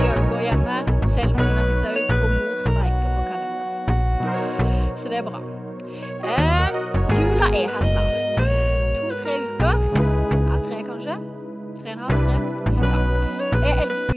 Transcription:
Already playing: fm bass B1, synth keys B2 F#3 D#4 A#4 B4 G#5
0.00 synth keys C#5
0.16 fm bass A#1
0.52 fm bass C#2
0.87 fm bass B1
1.02 fm bass G#1
1.23 fm bass A#1
1.34 fm bass B1, synth keys F#3 B3 D#4
1.39 alto saxophone B4, synth keys B4 C#5
1.95 alto saxophone C#5
2.09 fm bass A#1, alto saxophone B4
2.66 fm bass B1, alto saxophone A#4
2.82 alto saxophone F#4
3.88 fm bass A#1, alto saxophone F#4
4.20 synth keys B2 F#3 D#4
4.26 synth keys A#4 C5
4.34 synth keys C#5
4.59 fm bass B1
6.02 synth keys C#5
6.23 synth keys F#4 D#5
6.38 fm bass D#2
6.59 synth keys A#4 F#5
6.74 synth keys F#4 D#5
6.94 fm bass F#1, synth keys C#5
7.06 fm bass G#1, synth keys G#2 G#3 A#3
7.11 synth keys F#4 A#4, alto saxophone G#4
7.16 synth keys B3
7.68 alto saxophone B4
7.81 fm bass F#1, alto saxophone D#5
8.37 fm bass A#1, alto saxophone C#5
9.10 alto saxophone B4
9.25 alto saxophone A#4
9.60 fm bass B1, alto saxophone G#4
9.92 fm bass C#2, synth keys C#3 G#3 D#4
9.97 synth keys E4 B4
10.31 fm bass C#2
12.08 fm bass C2, synth keys C3 G3 D4 E4 B4
12.66 fm bass A1
12.77 fm bass B1, synth keys F#3 B3 C#4
12.83 synth keys D4 B4, alto saxophone B4
12.89 synth keys D#4
13.39 alto saxophone C#5
13.52 fm bass A#1, alto saxophone B4
13.90 alto saxophone B4
14.09 fm bass B1

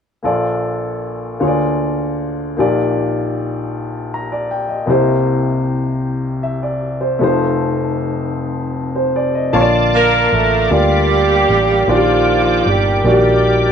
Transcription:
0.23 grand piano A#1 A#2 A#3 F4 A4 D5
1.39 grand piano D2 D3 A#3 F4 G#4 C#5
1.48 grand piano D5
2.57 grand piano A#1 A#2 A#3 D#4 G4 D5
4.14 grand piano A#5
4.32 grand piano D5
4.51 grand piano G5
4.69 grand piano D#5
4.86 grand piano C2 C3 A#3 E4 G4
4.90 grand piano C5
6.43 grand piano E5
6.63 grand piano D5
7.01 grand piano C5
7.19 grand piano F1 F2 A3 D#4 F4
7.24 grand piano C5
8.95 grand piano C5
9.16 grand piano D5
9.35 grand piano D#5
9.53 fingered electric bass A#1, grand piano D3 A#3 F4 C#5 A5, tonewheel organ D5 F5 A5 D6
9.61 grand piano D5
9.94 tenor saxophone A#3, horn section D4 F4 A#4
10.32 fingered electric bass A1, tenor saxophone A3
10.70 fingered electric bass D2, grand piano D3 A#3 F4 A#4 D5, tenor saxophone G3, horn section G4
10.74 horn section A#3
11.49 fingered electric bass A1
11.86 fingered electric bass A#1, grand piano A#2 D#3 A#3 F#4 D5, tenor saxophone F3, horn section F4, tonewheel organ A#4 D5 G5
11.90 horn section D4
11.95 grand piano G4
12.66 fingered electric bass G1, tenor saxophone G3, horn section G4
13.04 fingered electric bass A#1, grand piano D#3 A#3 F#4 D5, tenor saxophone G3, horn section D4 D#4
13.08 horn section G4, grand piano G4

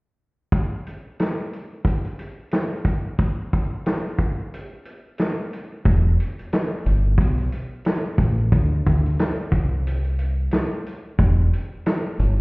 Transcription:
0.52 kick, closed hi-hat
0.87 closed hi-hat
1.19 snare, closed hi-hat
1.53 closed hi-hat
1.85 kick, closed hi-hat
2.04 closed hi-hat
2.19 closed hi-hat
2.51 snare, closed hi-hat
2.85 kick, closed hi-hat
3.19 kick, closed hi-hat
3.53 kick, closed hi-hat
3.86 snare, closed hi-hat
4.19 kick, closed hi-hat
4.54 closed hi-hat
4.85 closed hi-hat
5.18 snare, closed hi-hat
5.53 closed hi-hat
5.85 fingered electric bass E1, kick, closed hi-hat
6.20 closed hi-hat
6.39 closed hi-hat
6.53 snare, closed hi-hat
6.86 fingered electric bass G1, closed hi-hat
7.18 fingered electric bass B1, kick, closed hi-hat
7.38 closed hi-hat
7.52 closed hi-hat
7.85 snare, closed hi-hat
8.18 fingered electric bass A1, kick, closed hi-hat
8.52 fingered electric bass D2, kick, closed hi-hat
8.86 fingered electric bass D2, kick, closed hi-hat
9.06 closed hi-hat
9.19 snare, closed hi-hat
9.52 fingered electric bass C2, kick, closed hi-hat
9.87 closed hi-hat
10.04 closed hi-hat
10.19 closed hi-hat
10.51 snare, closed hi-hat
10.86 closed hi-hat
11.19 fingered electric bass E1, kick, closed hi-hat
11.53 closed hi-hat
11.86 snare, closed hi-hat
12.19 fingered electric bass G1, closed hi-hat

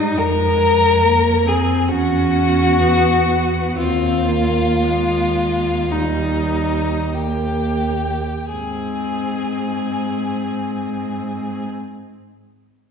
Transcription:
Already playing: cello G#2, viola G3, violin D#4 D#5
0.17 cello F2, viola G#3, violin A#4 A#5
1.03 viola A#3
1.47 viola C4, violin G#4 G#5
1.89 cello E2, viola C#4, violin F#4 F#5
2.79 viola B3
3.26 viola B3
3.76 cello D#2, viola C4, violin F4 F5
4.28 viola A#3
4.81 viola G#3
5.91 viola G3, violin D#4 D#5
7.13 viola A#3, violin G4 G5
8.51 cello G#2, viola C4, violin G#4 G#5

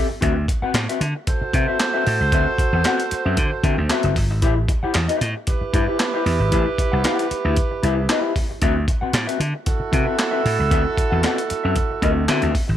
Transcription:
0.09 muted clean electric guitar stroke
0.21 slap bass D2, clean electric guitar C4 F#4 B4 E5, kick, closed hi-hat
0.35 muted clean electric guitar stroke
0.48 muted clean electric guitar stroke, kick, closed hi-hat
0.62 clean electric guitar C4 F#4 B4 F#5, muted slap bass stroke
0.74 slap bass A2, muted clean electric guitar stroke, snare, clap, closed hi-hat
0.89 clean electric guitar C4 F#4 B4 E5, closed hi-hat
1.01 slap bass D3, muted clean electric guitar stroke, closed hi-hat
1.15 muted clean electric guitar stroke
1.27 horn section F#4 A4 C5, muted clean electric guitar stroke, kick, closed hi-hat
1.41 muted slap bass stroke, muted clean electric guitar stroke
1.53 slap bass C3, clean electric guitar C4 F#4 B4 E5, kick, closed hi-hat
1.68 clean electric guitar C4 F#4 B4 E5
1.79 snare, clap, closed hi-hat
1.94 clean electric guitar C4 F#4 B4 E5
2.06 slap bass A2, muted clean electric guitar stroke, open hi-hat
2.20 slap bass C#2, muted clean electric guitar stroke
2.32 slap bass D2, clean electric guitar C4 F#4 B4 E5, kick, closed hi-hat
2.47 muted clean electric guitar stroke
2.58 muted clean electric guitar stroke, kick, closed hi-hat
2.73 slap bass E2, clean electric guitar C4 F#4 B4 F#5
2.84 clean electric guitar C4 F#4 B4 F#5, snare, clap, closed hi-hat
3.00 closed hi-hat
3.11 muted clean electric guitar stroke, muted slap bass stroke, closed hi-hat
3.25 slap bass F#2, clean electric guitar C4 F#4 B4 E5
3.37 slap bass D3, kick, closed hi-hat
3.51 muted clean electric guitar stroke
3.63 slap bass D3, clean electric guitar C4 F#4 B4 E5, kick, closed hi-hat
3.77 slap bass D2, muted clean electric guitar stroke
3.89 clean electric guitar C4 F#4 B4 E5, snare, clap, closed hi-hat
4.03 slap bass F#1, closed hi-hat
4.16 slap bass G1, muted clean electric guitar stroke, kick, open hi-hat
4.30 slap bass G#1, muted clean electric guitar stroke
4.42 slap bass A1, clean electric guitar E4 G4 C5 E5, kick, closed hi-hat
4.56 muted clean electric guitar stroke
4.68 muted clean electric guitar stroke, kick, closed hi-hat
4.83 clean electric guitar E4 G4 C5 F#5, muted slap bass stroke
4.94 slap bass E2, snare, clap, closed hi-hat
5.08 clean electric guitar E4 G4 C5 E5, closed hi-hat
5.21 slap bass A2, muted clean electric guitar stroke, closed hi-hat
5.36 muted clean electric guitar stroke
5.47 horn section E4 G4 B4, muted clean electric guitar stroke, kick, closed hi-hat
5.61 muted slap bass stroke, muted clean electric guitar stroke
5.73 slap bass G2, clean electric guitar E4 G4 C5 E5, kick, closed hi-hat
5.88 clean electric guitar E4 G4 C5 E5
5.99 snare, clap, closed hi-hat
6.14 clean electric guitar E4 G4 C5 E5
6.26 slap bass E2, open hi-hat
6.40 slap bass G#1, muted clean electric guitar stroke
6.52 slap bass A1, clean electric guitar E4 G4 C5 E5, kick, closed hi-hat
6.66 muted clean electric guitar stroke
6.78 muted clean electric guitar stroke, kick, closed hi-hat
6.92 slap bass C2, clean electric guitar E4 G4 C5 F#5
7.04 clean electric guitar E4 G4 C5 F#5, snare, clap, closed hi-hat
7.19 closed hi-hat
7.31 muted clean electric guitar stroke, muted slap bass stroke, closed hi-hat
7.44 slap bass D2, clean electric guitar E4 G4 C5 E5
7.56 kick, closed hi-hat
7.71 muted clean electric guitar stroke
7.83 slap bass C2, clean electric guitar E4 G4 C5 E5, closed hi-hat
7.97 muted clean electric guitar stroke
8.09 clean electric guitar E4 G4 C5 E5, snare, clap, closed hi-hat
8.36 muted clean electric guitar stroke, kick, open hi-hat
8.49 muted clean electric guitar stroke
8.62 slap bass D2, clean electric guitar C4 F#4 B4 E5, kick, closed hi-hat
8.76 muted clean electric guitar stroke
8.88 muted clean electric guitar stroke, kick, closed hi-hat
9.01 clean electric guitar C4 F#4 B4 F#5, muted slap bass stroke
9.13 slap bass A2, muted clean electric guitar stroke, snare, clap, closed hi-hat
9.27 clean electric guitar C4 F#4 B4 E5, closed hi-hat
9.40 slap bass D3, muted clean electric guitar stroke, closed hi-hat
9.54 muted clean electric guitar stroke
9.66 horn section E4 F#4 A4, muted clean electric guitar stroke, kick, closed hi-hat
9.80 muted slap bass stroke, muted clean electric guitar stroke
9.92 slap bass C3, clean electric guitar C4 F#4 B4 E5, kick, closed hi-hat
10.05 clean electric guitar C4 F#4 B4 E5
10.18 muted clean electric guitar stroke, snare, clap, closed hi-hat
10.31 clean electric guitar C4 F#4 B4 E5
10.44 slap bass A2, muted clean electric guitar stroke, open hi-hat
10.58 slap bass C#2, muted clean electric guitar stroke
10.70 slap bass D2, clean electric guitar C4 F#4 B4 E5, kick, closed hi-hat
10.84 muted clean electric guitar stroke
10.97 muted clean electric guitar stroke, kick, closed hi-hat
11.10 slap bass E2, clean electric guitar C4 F#4 B4 F#5
11.23 clean electric guitar C4 F#4 B4 F#5, snare, clap, closed hi-hat
11.38 closed hi-hat
11.50 muted clean electric guitar stroke, muted slap bass stroke, closed hi-hat
11.63 slap bass F#2, clean electric guitar C4 F#4 B4 E5
11.76 kick, closed hi-hat
11.91 muted clean electric guitar stroke
12.02 slap bass D2, clean electric guitar C4 F#4 B4 E5, kick, closed hi-hat
12.16 muted clean electric guitar stroke
12.28 slap bass D3, clean electric guitar C4 F#4 B4 E5, snare, clap, closed hi-hat
12.42 slap bass D2, closed hi-hat
12.53 muted clean electric guitar stroke, kick, open hi-hat
12.68 slap bass G#1, muted clean electric guitar stroke

